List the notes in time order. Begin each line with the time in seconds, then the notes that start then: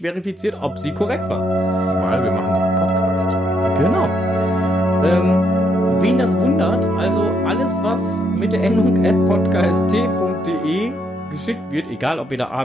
0.14 F#2 F#3 A3 E5
1.50 C#4
1.96 F#4 C#5
5.90 E4
8.09 F#2 F#3 A3
8.25 C#4
8.40 F#4
8.55 C#5